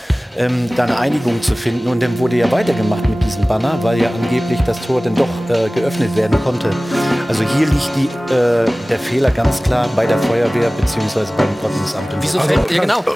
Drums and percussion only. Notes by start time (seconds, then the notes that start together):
0.10 kick, open hi-hat
0.31 closed hi-hat
0.49 open hi-hat
0.71 snare
0.88 snare, open hi-hat
1.10 snare
1.28 snare, open hi-hat
1.48 kick
1.66 open hi-hat
1.88 closed hi-hat
2.04 open hi-hat
2.44 snare, open hi-hat
2.66 snare
2.83 open hi-hat
3.05 kick
3.21 kick, open hi-hat
3.43 kick
3.60 open hi-hat
4.00 snare, open hi-hat
4.22 snare
4.38 open hi-hat
4.60 kick
4.77 open hi-hat
5.16 snare, open hi-hat
5.54 open hi-hat
5.76 closed hi-hat
5.94 open hi-hat
6.16 closed hi-hat
6.33 kick, open hi-hat
6.55 closed hi-hat
6.72 open hi-hat
6.94 snare
7.10 snare, open hi-hat
7.34 snare
7.50 snare, open hi-hat
7.71 kick
7.88 open hi-hat
8.10 closed hi-hat
8.28 open hi-hat
8.66 snare, open hi-hat
8.89 snare
9.06 open hi-hat
9.27 kick
9.45 kick, open hi-hat
9.66 kick
9.84 open hi-hat
10.22 snare, open hi-hat
10.44 snare
10.62 open hi-hat
10.82 kick
11.00 open hi-hat
11.39 snare, open hi-hat
12.56 kick, open hi-hat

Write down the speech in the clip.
ähm, da eine Einigung zu finden. Und dann wurde ja weitergemacht mit diesem Banner, weil ja angeblich das Tor dann doch äh, geöffnet werden konnte. Also hier liegt die, äh, der Fehler ganz klar bei der Feuerwehr bzw. beim Ordnungsamt. Wieso fällt, also, ja, genau.